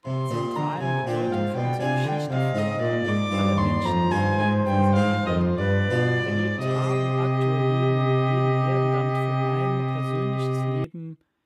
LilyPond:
<<
  \new Staff \with { instrumentName = "Violin" } { \time 6/8 \key c \minor \tempo 4. = 70 c'''4 bes''8 aes''8 g''8 f''8 | g''8 aes''8 g''8 f''8 ees''8 d''8 | d'''4 c'''8 bes''8 aes''8 aes''8 | g''8 f''8 ees''8 d''4. |
ees''2.~ | ees''2. | }
  \new Staff \with { instrumentName = "Flute" } { \time 6/8 \key c \minor r4. c''4. | d''4. ees''4. | d''4. c''4.~ | c''4. b'8. r8. |
g'2.~ | g'2. | }
  \new Staff \with { instrumentName = "Harpsichord" } { \time 6/8 \key c \minor r8 <c' g' ees''>4 r8 <d' f' d''>4 | r8 <d' f' d''>4 r8 <c' ees' ees''>4 | aes8 <c' ees' c''>4 r8 <c' f' c''>4 | r8 <c' ees' c''>4 r8 <d' f' b'>4 |
<c c' g' c'' g''>2.~ | <c c' g' c'' g''>2. | }
  \new Staff \with { instrumentName = "Harpsichord" } { \clef bass \time 6/8 \key c \minor c8 bes,8 d8 c8 bes,8 aes,8 | b,8 c8 d8 c8 aes,8 bes,8 | aes,8 g,8 ees,8 f,8 g,8 aes,8 | g,8 aes,8 f,8 g,8 b,8 aes,8 |
r2. | r2. | }
  \new Staff \with { instrumentName = "Cello" } { \clef bass \time 6/8 \key c \minor c8 bes,8 d8 c8 bes,8 aes,8 | b,8 c8 d8 c8 aes,8 bes,8 | aes,8 g,8 ees,8 f,8 g,8 aes,8 | g,8 aes,8 f,8 g,8 b,8 aes,8 |
c2.~ | c2. | }
>>